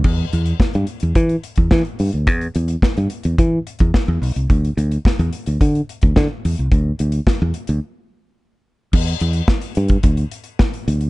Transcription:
<<
  \new Staff \with { instrumentName = "Fingered electric bass" } { \clef bass \time 4/4 \key e \minor \tempo 4 = 108 e,8 e,8 r16 g,16 r16 e,16 e8 r16 e,16 e16 r16 g,16 d,16 | e,8 e,8 r16 g,16 r16 e,16 e8 r16 e,16 r16 e,16 b,,16 c,16 | d,8 d,8 r16 e,16 r16 d,16 d8 r16 d,16 d16 r16 e,16 c,16 | d,8 d,8 r16 e,16 r16 d,16 r2 |
e,8 e,8 r8 g,8 d,8 r4 d,8 | }
  \new DrumStaff \with { instrumentName = "Drums" } \drummode { \time 4/4 <cymc bd>8 hh16 hh16 <bd sn>16 hh16 hh16 hh16 <hh bd>16 hh16 hh16 <hh bd>16 <bd sn>16 hh16 hho16 hh16 | <hh bd>16 hh16 hh16 hh16 <bd sn>16 hh16 hh16 hh16 <hh bd>8 hh16 <hh bd>16 <bd sn>8 hho16 hh16 | <hh bd>16 hh16 hh16 hh16 <bd sn>16 hh16 hh16 hh16 <hh bd>16 hh16 hh16 <hh bd>16 <bd sn>8 hho16 hh16 | <hh bd>8 hh16 hh16 <bd sn>8 hh16 hh16 r4 r4 |
<cymc bd>16 hh16 hh16 hh16 <bd sn>16 hh16 hh16 <hh bd>16 <hh bd>16 hh16 hh16 hh16 <bd sn>16 hh16 hh16 hh16 | }
>>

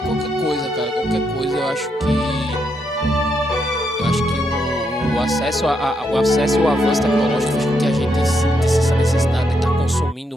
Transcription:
<<
  \new Staff \with { instrumentName = "Flute" } { \time 4/4 \key d \major \tempo 4 = 120 r1 | \key a \major r1 | r1 | r1 |
r2. cis'''8 b''8 | }
  \new Staff \with { instrumentName = "Violin section" } { \time 4/4 \key d \major fis''2.~ fis''8 r8 | \key a \major a''4 b''4 a''4 d'''4 | cis'''4 b''8. gis''2~ gis''16 | e''8 fis''8 gis''8 fis''16 e''16 d''8 fis''16 e''16 d''8 cis''16 b'16 |
fis''4 e''2 r4 | }
  \new Staff \with { instrumentName = "Viola section" } { \time 4/4 \key d \major fis'4 a'4 fis'4 b'8 a'8 | \key a \major d''8 cis''8 b'8 d''4. b'8 a'8 | gis'8 cis''4. b'4 gis'8 b'8 | a'4 gis'2 fis'4 |
cis''4 a'8 b'8 cis''8 b'16 a'16 gis'8 fis'8 | }
  \new Staff \with { instrumentName = "Violin section" } { \time 4/4 \key d \major r4 <fis' a'>4 r4 <fis' a'>4 | \key a \major r4 <fis' b'>4 r4 <fis' b'>4 | r4 <gis' b'>4 r4 <e' b'>4 | <e' a'>2 <b a'>4 <b a'>4 |
<cis' a'>4 <cis' a'>4 <b gis'>4. r8 | }
  \new Staff \with { instrumentName = "Cello section" } { \clef bass \time 4/4 \key d \major d,4 r4 a,4 r4 | \key a \major d,4 r4 d,4 r4 | e,4 r4 d,4 r4 | cis,2 d,2 |
e,2.~ e,8 r8 | }
  \new Staff \with { instrumentName = "Double bass section" } { \clef bass \time 4/4 \key d \major d,4 r4 a,,4 r4 | \key a \major d,4 r4 d,4 r4 | e,,4 r4 d,4 r4 | cis,2 d,2 |
e,,2.~ e,,8 r8 | }
>>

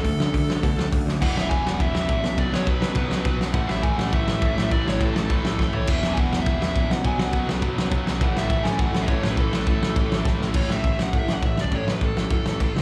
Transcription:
<<
  \new Staff \with { instrumentName = "Lead electric guitar" } { \time 4/4 \key e \mixolydian \tempo 4 = 206 a'2. r4 | fis''8 e''8 gis''8 fis''8 e''8 e''4. | d''8 cis''8 b'8 b'2 r8 | fis''8 e''8 gis''8 fis''8 e''8 e''4. |
d''8 cis''8 a'8 a'2 cis''8 | e''8. gis''16 fis''8. e''8. e''4 fis''8 | gis''8 fis''4 r2 r8 | fis''8 e''4 gis''8 fis''8. e''16 cis''8. b'16 |
a'2. r4 | cis''8 e''4 fis''8 e''8 fis''8 e''8 d''8 | cis''8 b'8 a'2~ a'8 r8 | }
  \new Staff \with { instrumentName = "Distorted electric guitar" } { \clef bass \time 4/4 \key e \mixolydian <d a>8 r8 <d a>8 r8 <d a>8 r8 <d a>8 r8 | <e, b, e>4 <e, b, e>4 <e, b, e>4 <e, b, e>8 r8 | <b, fis b>4 <b, fis b>4 <b, fis b>4 <b, fis b>4 | <a, e a>4 <a, e a>4 <a, e a>4 <a, e a>4 |
<a, e a>4 <a, e a>4 <a, e a>4 <a, e a>4 | <e, b, e>4 <e, b, e>4 <e, b, e>4 <e, b, e>8 r8 | <b, fis b>4 <b, fis b>4 <b, fis b>4 <b, fis b>4 | <a, e a>4 <a, e a>4 <a, e a>4 <a, e a>4 |
<a, e a>4 <a, e a>4 <a, e a>4 <a, e a>4 | <a, e a>4 <a, e>8 r8 <a, e>8 r8 <a, e>8 r8 | <a, e>8 r8 <a, e>8 r8 <a, e>8 r8 <a, e>8 r8 | }
  \new Staff \with { instrumentName = "Distorted electric guitar" } { \clef bass \time 4/4 \key e \mixolydian <d a>8 r8 <d a>8 r8 <d a>8 r8 <d a>8 r8 | <e, b, e>4 <e, b, e>4 <e, b, e>4 <e, b, e>8 r8 | <b, fis b>4 <b, fis b>4 <b, fis b>4 <b, fis b>4 | <a, e a>4 <a, e a>4 <a, e a>4 <a, e a>4 |
<a, e a>4 <a, e a>4 <a, e a>4 <a, e a>4 | <e, b, e>4 <e, b, e>4 <e, b, e>4 <e, b, e>8 r8 | <b, fis b>4 <b, fis b>4 <b, fis b>4 <b, fis b>4 | <a, e a>4 <a, e a>4 <a, e a>4 <a, e a>4 |
<a, e a>4 <a, e a>4 <a, e a>4 <a, e a>4 | r1 | r1 | }
  \new Staff \with { instrumentName = "Overdriven electric guitar" } { \clef bass \time 4/4 \key e \mixolydian <d a d'>2.~ <d a d'>8 r8 | <e, b, e>2~ <e, b, e>8 <e, b, e>8 <e, b, e>8 <b, fis b>8~ | <b, fis b>2 <b, fis b>8 <b, fis b>4 r8 | <a, e a>2~ <a, e a>8 <a, e a>8 <a, e a>4 |
<a, e a>2~ <a, e a>8 <a, e a>8 <a, e a>4 | <e, b, e>2~ <e, b, e>8 <e, b, e>8 <e, b, e>8 <b, fis b>8~ | <b, fis b>2 <b, fis b>8 <b, fis b>4 r8 | <a, e a>2~ <a, e a>8 <a, e a>8 <a, e a>4 |
<a, e a>2~ <a, e a>8 <a, e a>8 <a, e a>4 | <a, e a>1 | <a, e a>1 | }
  \new Staff \with { instrumentName = "Picked electric bass" } { \clef bass \time 4/4 \key e \mixolydian d,8 d,8 d,8 d,8 b,8 d,8 d,8 d,8 | e,,8 e,,8 e,,8 e,,8 e,,8 e,,8 a,,8 b,,8 | b,,8 b,,8 b,,8 b,,8 b,,8 b,,8 b,,8 b,,8 | a,,8 a,,8 a,,8 a,,8 a,,8 a,,8 a,,8 a,8 |
a,,8 a,,8 a,,8 a,,8 a,,8 a,,8 a,,8 a,,8 | e,,8 e,,8 e,,8 e,,8 e,,8 e,,8 bes,,8 b,,8 | b,,8 b,,8 b,,8 b,,8 b,,8 b,,8 b,,8 b,,8 | a,,8 a,,8 a,,8 a,,8 a,,8 a,,8 a,,8 a,8 |
a,,8 a,,8 a,,8 a,,8 a,,8 a,,8 a,,8 a,,8 | a,,8 a,8 a,,8 a,,8 a,8 a,,8 a,,4 | a,,8 a,,8 a,,8 a,,8 fis,8 a,,8 a,,8 cis,8 | }
  \new DrumStaff \with { instrumentName = "Drums" } \drummode { \time 4/4 <hho bd>8 sn8 <hho bd>8 sn8 <hho bd>8 sn8 <hho bd>8 sn8 | <cymc bd>8 sn8 <bd cymr>8 sn8 <bd cymr>8 sn8 <bd cymr>8 sn8 | <bd cymr>8 sn8 <bd cymr>8 sn8 <bd cymr>8 sn8 <bd cymr>8 sn8 | <bd cymr>8 sn8 <bd cymr>8 sn8 <bd cymr>8 sn8 <bd cymr>8 sn8 |
<bd cymr>8 sn8 <bd cymr>8 sn8 <bd cymr>8 sn8 <bd sn>8 tomfh8 | <cymc bd>8 sn8 <bd cymr>8 sn8 <bd cymr>8 sn8 <bd cymr>8 sn8 | <bd cymr>8 sn8 <bd cymr>8 sn8 <bd cymr>8 sn8 <bd cymr>8 sn8 | <bd cymr>8 sn8 <bd cymr>8 sn8 <bd cymr>8 sn8 <bd cymr>8 sn8 |
<bd cymr>8 sn8 <bd cymr>8 sn8 <bd cymr>8 sn8 <bd sn>8 sn8 | <cymc bd>8 sn8 <cymc bd>8 sn8 <cymc bd>8 sn8 <cymc bd>8 sn16 bd16 | <cymc bd>8 sn8 <cymc bd>8 sn8 <cymc bd>8 sn8 <cymc bd>8 sn8 | }
>>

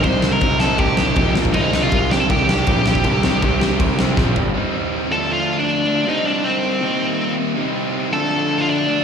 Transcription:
<<
  \new Staff \with { instrumentName = "Lead electric guitar" } { \time 4/4 \key c \dorian \tempo 4 = 159 <c'' c'''>8. <bes' bes''>8. <a' a''>8 <g' g''>4. r8 | <ees' ees''>8. <f' f''>8. <g' g''>16 <a' a''>16 <g' g''>2~ | <g' g''>2. r4 | r4. <a' a''>8 <f' f''>8. <d' d''>4~ <d' d''>16 |
<ees' ees''>8 <d' d''>8 <c' c''>2~ <c' c''>8 r8 | r4. <a' a''>4~ <a' a''>16 <f' f''>16 <d' d''>4 | }
  \new Staff \with { instrumentName = "Distorted electric guitar" } { \clef bass \time 4/4 \key c \dorian <c g c' ees'>4. <c g c' ees'>4. <c g c' ees'>8 r8 | <c ees g c' g'>4. <c ees g c' g'>4. <c ees g c' g'>4 | <c ees g c' g'>4. <c ees g c' g'>4. <c ees g c' g'>8 r8 | <c g c' ees'>8 <c g c' ees'>8 <c g c' ees'>8 <d f a d'>8 <d f a d'>8 <d f a d'>8 <d f a d'>8 <d f a d'>8 |
<c g c' ees'>8 <c g c' ees'>8 <c g c' ees'>8 <c g c' ees'>8 <ees g bes ees'>8 <ees g bes ees'>8 <ees g bes ees'>8 <ees g bes ees'>8 | <c g c' ees'>8 <c g c' ees'>8 <c g c' ees'>8 <d f a d'>8 <d f a d'>8 <d f a d'>8 <d f a d'>8 <d f a d'>8 | }
  \new Staff \with { instrumentName = "Overdriven electric guitar" } { \clef bass \time 4/4 \key c \dorian <c g c'>8 <c g c'>8 <c g c'>8 <c g c'>8 <c g c'>8 <c g c'>8 <c g c'>8 <bes, f bes>8 | <c g c'>8 <c g c'>8 <c g c'>8 <c g c'>8 <c g c'>8 <c g c'>8 <c g c'>8 <c g c'>8 | <c g c'>8 <c g c'>8 <c g c'>8 <c g c'>8 <c g c'>8 <c g c'>8 <c g c'>8 <g, d g>8 | <c g c'>4. <d a d'>2~ <d a d'>8 |
<c g c'>2 <ees bes ees'>2 | <c g c'>4. <d a d'>2~ <d a d'>8 | }
  \new Staff \with { instrumentName = "Overdriven electric guitar" } { \clef bass \time 4/4 \key c \dorian <c g c' ees'>8 <c g c' ees'>8 <c g c' ees'>8 <c g c' ees'>8 <c g c' ees'>8 <c g c' ees'>8 <c g c' ees'>8 <bes, f bes f'>8 | <c ees g c' g'>8 <c ees g c' g'>8 <c ees g c' g'>8 <c ees g c' g'>8 <c ees g c' g'>8 <c ees g c' g'>8 <c ees g c' g'>8 <c ees g c' g'>8 | <c ees g c' g'>8 <c ees g c' g'>8 <c ees g c' g'>8 <c ees g c' g'>8 <c ees g c' g'>8 <c ees g c' g'>8 <c ees g c' g'>8 <g d' g' d''>8 | <c g c' ees'>4. <d f a d'>2 <d f a d'>8 |
<c g c' ees'>2 <ees g bes ees'>2 | <c g c' ees'>4. <d f a d'>2 <d f a d'>8 | }
  \new Staff \with { instrumentName = "Picked electric bass" } { \clef bass \time 4/4 \key c \dorian c,8 c,8 c,4 c,8 c,8 bes,,8 bes,,8 | c,8 c,8 c,4 c,8 c,8 bes,,4 | c,8 c,8 c,4 c,8 c,8 bes,,8 g,,8 | r1 |
r1 | r1 | }
  \new DrumStaff \with { instrumentName = "Drums" } \drummode { \time 4/4 <cymc bd>8 sn8 <cymc bd>8 sn8 <cymc bd>8 sn8 <cymc bd>8 sn16 bd16 | <cymc bd>8 sn8 <cymc bd>8 sn8 <cymc bd>8 sn8 <cymc bd>8 sn16 bd16 | <cymc bd>8 sn8 <cymc bd>8 sn8 <cymc bd>8 sn8 <bd sn>8 tomfh8 | r4 r4 r4 r4 |
r4 r4 r4 r4 | r4 r4 r4 r4 | }
>>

